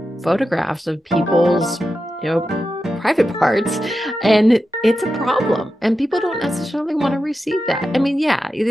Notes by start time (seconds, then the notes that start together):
Already playing: C3 G3 A#3 D#4
1.11 G2 F3 A#3 D4 F4
1.26 G3 A#3 D4 G4
1.45 G2 F3 G3 A#3 D4 G4
1.61 F3 A#3 D4 F4
1.80 G2 F3 A#3 D4
1.95 F4
2.49 G2 F3 A#3 D4 G4
2.84 G2 F3 A#3 D4
3.18 G2 F3 A#3 D4
3.34 A4
3.65 C3 G3 A#3 D#4
3.90 A#4
4.24 C3 G3 A#3 D#4
4.74 A#4
5.05 C3 G3 A#3 D#4
5.30 A4
5.39 C3 G3 A#3 D#4
6.12 A4
6.33 A#4
6.44 G2 F3 A#3 D4
7.00 G2 F3 A#3 D4
7.51 A#4
7.71 C5
7.81 G2 F3 A#3 D4